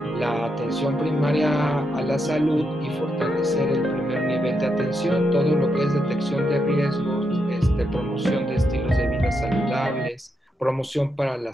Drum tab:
HH |--------|--------|--------|xxxxxxxx|
SD |--------|--------|--------|--o---o-|
BD |--------|--------|--------|o--ooo--|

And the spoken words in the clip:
La atención primaria a la salud y fortalecer el primer nivel de atención, todo lo que es detección de riesgos, este, promoción de estilos de vida saludables, promoción para la